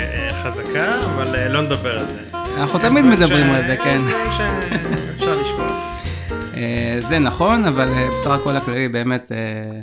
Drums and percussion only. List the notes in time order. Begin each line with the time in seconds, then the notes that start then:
0.16 kick
0.29 hi-hat pedal, ride
0.53 ride
0.66 ride
0.78 snare
0.90 snare
1.02 hi-hat pedal, ride
1.25 snare, ride
1.38 ride
1.73 hi-hat pedal, ride
1.85 snare
1.96 snare, ride
2.09 ride
2.45 hi-hat pedal, ride
2.67 snare
2.81 ride
3.17 hi-hat pedal, ride
3.41 snare, ride
3.53 ride
3.89 hi-hat pedal, ride
4.12 ride
4.25 ride
4.48 kick
4.62 hi-hat pedal, ride
4.84 ride
4.97 ride
5.19 snare, ride
5.32 hi-hat pedal, ride
5.68 ride
5.92 kick
6.05 snare, hi-hat pedal, ride
6.28 kick, ride
6.41 ride
6.77 hi-hat pedal, ride
7.01 snare, ride
7.14 snare
7.37 kick
7.51 hi-hat pedal, ride
7.87 ride
8.10 snare
8.22 hi-hat pedal, ride
8.46 snare
8.59 ride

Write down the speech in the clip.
חזקה, אבל אה, לא נדבר על זה. אנחנו תמיד דברים מדברים על זה, כן. יש דברים שאפשר לשכוח. זה נכון, אבל בסך הכל הכללי באמת,